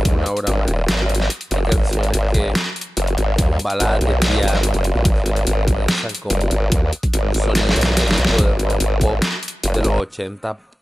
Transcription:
0.05 D#2, kick, closed hi-hat
0.26 closed hi-hat
0.37 closed hi-hat
0.47 G#1, closed hi-hat
0.68 D#1, closed hi-hat
0.88 G#1, snare, closed hi-hat
1.09 closed hi-hat
1.15 closed hi-hat
1.20 snare
1.30 closed hi-hat
1.41 closed hi-hat
1.51 F#1, closed hi-hat
1.72 G#1, kick, closed hi-hat
1.93 closed hi-hat
2.03 closed hi-hat
2.13 G#1, closed hi-hat
2.34 kick, closed hi-hat
2.55 snare, closed hi-hat
2.76 closed hi-hat
2.81 closed hi-hat
2.97 F#1, closed hi-hat
3.07 closed hi-hat
3.18 G#1, closed hi-hat
3.38 D#2, kick, closed hi-hat
3.59 closed hi-hat
3.70 closed hi-hat
3.80 G#1, closed hi-hat
4.01 B1, closed hi-hat
4.22 snare, closed hi-hat
4.43 G#1, closed hi-hat
4.48 closed hi-hat
4.53 snare
4.63 closed hi-hat
4.74 F#1, closed hi-hat
4.84 closed hi-hat
4.95 A#1
5.05 G#1, kick, closed hi-hat
5.26 closed hi-hat
5.36 closed hi-hat
5.47 G#1, closed hi-hat
5.68 kick, closed hi-hat
5.88 snare, closed hi-hat
6.09 closed hi-hat
6.15 closed hi-hat
6.30 F#1, closed hi-hat
6.41 closed hi-hat
6.51 G#1, closed hi-hat
6.72 D#2, kick, closed hi-hat
6.93 closed hi-hat
7.03 kick, closed hi-hat
7.13 G#1, closed hi-hat
7.34 G#1, closed hi-hat
7.55 snare, closed hi-hat
7.69 snare
7.76 B1, closed hi-hat
7.81 snare, closed hi-hat
7.97 snare, closed hi-hat
8.08 snare, closed hi-hat
8.18 B1, closed hi-hat
8.25 G#1, snare
8.38 G#1, kick, closed hi-hat
8.59 closed hi-hat
8.70 closed hi-hat
8.80 G#1, closed hi-hat
9.01 kick, closed hi-hat
9.22 snare, closed hi-hat
9.43 closed hi-hat
9.48 closed hi-hat
9.63 F#1, closed hi-hat
9.74 closed hi-hat
9.84 G#1, closed hi-hat

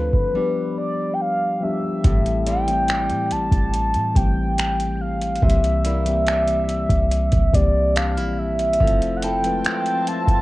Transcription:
Already playing: D2 D3 F3 A3 C4 D4 F4 A4 B4
0.13 G1, kick
0.34 F3 G3 B3 D4 G4
0.78 D5
1.14 G5
1.21 F5
1.61 F3 G3 B3 D4 G4 E5
2.03 A1 A2 E3 G3 A3 C4 G4, kick, closed hi-hat
2.26 closed hi-hat
2.46 G3 C4 E4 G5, closed hi-hat
2.67 E3 G3 A3 C4 E4, closed hi-hat
2.88 G3, finger snap, closed hi-hat
3.10 A2, closed hi-hat
3.31 A1 A5, closed hi-hat
3.52 A1, kick, closed hi-hat
3.74 closed hi-hat
3.94 A2, closed hi-hat
4.14 A1 E3 G3 A3 C4 G5, kick, closed hi-hat
4.18 G4
4.58 finger snap, closed hi-hat
4.80 closed hi-hat
5.01 F5
5.21 closed hi-hat
5.36 closed hi-hat
5.41 C2 C3 E3 G3 A#3 C4 G4 E5, kick
5.50 closed hi-hat
5.64 closed hi-hat
5.84 G3 A#3 E4, closed hi-hat
6.05 E3 G3 A#3 C4 G4, closed hi-hat
6.26 G3, finger snap, closed hi-hat
6.47 closed hi-hat
6.69 closed hi-hat
6.89 C2, kick, closed hi-hat
7.11 closed hi-hat
7.32 C2, kick, closed hi-hat
7.52 C2 E3 G3 A#3 C4 D5, kick, closed hi-hat
7.56 G4
7.96 D4 F5, finger snap, closed hi-hat
8.17 A#1 E4, closed hi-hat
8.38 E5
8.59 closed hi-hat
8.73 closed hi-hat
8.79 F1 F3 A3 C4 E4 A4 E5 A5, kick
8.87 closed hi-hat
9.02 closed hi-hat
9.17 F#5
9.22 C4 E4 A4 G5, closed hi-hat
9.42 F3 G#3 C4 E4 B4, closed hi-hat
9.50 A3
9.65 C4, finger snap, closed hi-hat
9.86 closed hi-hat
10.07 A5, closed hi-hat
10.28 F1, kick, closed hi-hat

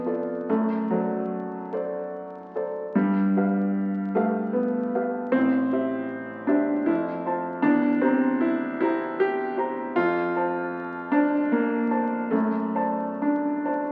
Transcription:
Already playing: F2 B3
0.06 F4 A4 D5
0.49 F#2 A3
0.90 F#3 A4 C5 D5
1.73 A4 C5 D5
2.55 A4 C5 D5
2.95 G2 G3
3.37 G4 B4 F5
4.15 A3 G4 B4 F5
4.53 B3
4.95 G4 B4 F5
5.32 A1 C4
5.73 G4 C5 E5
6.47 D4 G4 C5 E5
6.86 F2 E4
7.25 F4 C5 A5
7.62 E2 D4
8.02 C4 G4 C5 A#5
8.41 E4
8.81 E4 G4 C5 A#5
9.20 G4
9.58 G4 C5 A#5
9.96 F2 F4
10.36 C5 A5
11.12 D4 C5 A5
11.52 A#3
11.91 C5 A5
12.31 F#2 A3
12.75 C5 D5 A5
13.22 D4
13.65 C5 D5 A5

